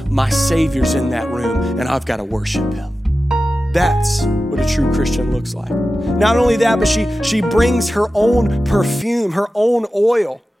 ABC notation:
X:1
M:4/4
L:1/8
Q:"Swing" 1/4=159
K:Ebm
V:1 name="Grand piano"
z [Dd]3 [Ee]2 [Dd] [B,B]- | [B,B] z6 z | z [Bb]3 [Aa]2 [Ff]2 | [Ee]3 z4 z |
z [Dd]3 [Ee]2 [Dd] [B,B]- | [B,B] z6 z |]
V:2 name="Grand piano"
z4 [G,B,CD] z3 | [G,B,DF] z4 [G,B,=CE] z2 | z6 [F,A,=CE]2 | z [F,A,CE]3 z2 [^F,A,^C=D]2 |
[G,B,DF] z2 [G,B,DG] z4 | [G,B,DF] z2 [A,C=DF]3 [A,CDF] z |]
V:3 name="Upright bass" clef=bass
A,,,3 =A,,, E,,4 | E,,3 z A,,,4 | D,,4 A,,,3 z | F,,,4 B,,,3 _F,, |
E,,2 =D,,2 B,,,4 | E,,3 z D,,2 D,2 |]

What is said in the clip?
My Savior's in that room, and I've got to worship him. That's what a true Christian looks like. Not only that, but she, she brings her own perfume, her own oil.